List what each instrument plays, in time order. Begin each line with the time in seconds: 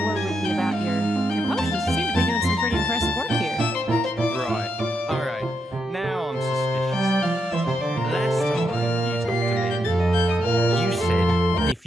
Already playing: cello G2, violin A#5 A#6
0.01 viola D#4
0.15 viola G4, violin G#5 G#6
0.29 viola D#4
0.43 cello G#2, viola D#4, violin G5 G6
0.58 viola C4
0.72 viola D#4, violin F5 F6
0.87 viola C4
1.01 viola D#4
1.16 viola C4
1.29 viola D#4, violin G5 G6
1.44 viola C4
1.57 cello E2, viola C4, violin A5 A6
1.72 violin F5 F6
1.87 cello E2, viola C4, violin G5 G6
2.14 cello F2, viola C4, violin A5 A6
2.29 violin A#5 A#6
2.43 cello F2, viola C4, violin C6 C7
2.58 violin A#5 A#6
2.72 cello D2, viola F4, violin A5 A6
3.01 cello D2, viola F4
3.30 cello A#2, viola D4, violin G5 G6
3.58 cello A#2, viola D4, violin E5 E6
3.75 violin C5 C6
3.88 cello A#2, viola E4, violin A#4 A#5
4.04 violin C5 C6
4.17 cello A#2, viola E4, violin D5 D6
4.33 violin E5 E6
4.48 cello A2, viola F4, violin F5 F6
4.79 cello A2, viola F4, violin D5 D6
5.09 cello C3, viola F4, violin C5 C6
5.41 cello C3, viola F4
5.72 cello C3, viola G4
6.03 cello C3, viola A4
6.33 cello C3, violin C5 C6
6.93 cello G3, viola D5, violin G5 G6
7.22 cello F3, violin F5 F6
7.51 cello E3, viola C5, violin E5 E6
7.66 cello C3, violin C5 C6
7.81 cello D3, violin D5 D6
7.95 cello A#2, violin A#4 A#5
8.11 cello C3, viola A4, violin C5 C6
8.40 cello D3, violin D5 D6
8.54 cello E3, violin E5 E6
8.68 cello A#2, viola A#4, violin F5 F6
8.83 violin D5
8.97 violin F5
9.12 violin D5
9.26 cello A#2, viola G4, violin F5 C7
9.42 violin D5
9.56 violin F5 A#6
9.71 violin D5 G6
9.85 cello F2, viola A4, violin F5 A6
10.00 violin D#5
10.14 violin F5 G6
10.28 violin D#5 D#6
10.43 cello A#2, viola A#4, violin F5 F6
10.57 violin D5
10.72 viola G4, violin F5
10.86 violin D5
10.99 cello F2, violin A4 C6, viola A4
11.29 violin A4
11.56 cello D2, violin A#4 G6, viola A#4